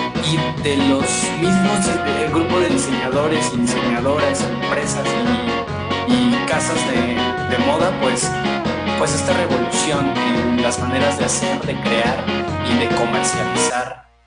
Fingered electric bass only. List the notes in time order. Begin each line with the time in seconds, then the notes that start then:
0.15 F1
0.58 F#1
1.00 A#1
1.43 C#2
1.85 F1
2.27 F#1
2.70 C#2
3.12 B1
3.54 C#2
3.97 F#1
4.40 C#2
4.83 C#2
5.25 F1
5.68 F#1
6.10 C#2
6.52 B1
6.95 F1
7.37 F#1
7.79 C#2
8.23 C#2
8.65 F1
9.08 F#1
9.50 A#1
9.92 B1
10.35 F1
10.78 F#1
11.20 C#2
11.63 C#2
12.05 F1
12.48 F#1
12.91 C#2
13.33 B1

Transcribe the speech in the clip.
y de los mismos, el grupo de diseñadores y diseñadoras y empresas y, casas de, moda, pues, pues esta revolución en las maneras de hacer, de crear y de comercializar